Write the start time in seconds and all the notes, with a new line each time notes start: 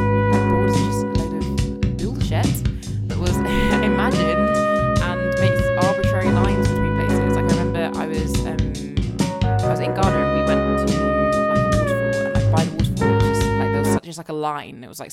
Already playing: G#1 G#3 C#4 F#4 B4
0.32 G#3 C#4 F#4 B4, closed hi-hat
0.73 snare, closed hi-hat
1.15 muted upright bass stroke, kick, closed hi-hat
1.40 C#2, snare
1.58 kick, closed hi-hat
1.83 B1, kick
1.99 A#1, closed hi-hat
2.21 G#1, kick, closed hi-hat
2.43 B1, snare, closed hi-hat
2.65 kick
2.83 closed hi-hat
2.87 G#1
3.09 F#1, snare
3.26 C#2 G#3 C#4 F#4 B4, kick, closed hi-hat
3.31 B4
3.70 G#3 C#4 F#4 B4, closed hi-hat
4.11 D#5, snare, closed hi-hat
4.56 muted upright bass stroke, closed hi-hat
4.76 B1, closed hi-hat
4.96 C#5, kick, closed hi-hat
5.37 A#1, closed hi-hat
5.59 kick
5.81 snare, closed hi-hat
6.04 G#1, kick
6.21 G#3 C#4, open hi-hat
6.25 G#1 F#4 B4
6.44 kick, snare
6.65 kick, closed hi-hat
7.08 G#3 C#4 F#4 B4, closed hi-hat
7.49 snare, closed hi-hat
7.94 muted upright bass stroke, closed hi-hat
8.14 C#2, snare, closed hi-hat
8.34 B1, kick, closed hi-hat
8.59 kick
8.75 closed hi-hat
8.97 A#1, kick, snare
9.19 C#5 A#5, snare, closed hi-hat
9.41 G#1 A#4 F#5, kick
9.59 D#5, closed hi-hat
9.63 B1 F#4
9.86 D#4 B4
10.03 C#2 G#3 C#4 F#4 D#5, kick, closed hi-hat
10.07 B4
10.46 G#3 C#4 F#4 G#4, closed hi-hat
10.87 D#5, snare, closed hi-hat
11.32 muted upright bass stroke, closed hi-hat
11.54 B1, snare
11.72 A#1 C#5, kick, closed hi-hat
12.13 closed hi-hat
12.35 G#1, kick, snare, closed hi-hat
12.57 snare, closed hi-hat
12.80 B1, kick
12.97 G#3, closed hi-hat
13.01 G#1 C#4 F#4 A4 A#4
13.09 A#4
13.20 kick, snare
13.41 kick, closed hi-hat
13.84 G#3 C#4 F#4 A#4, closed hi-hat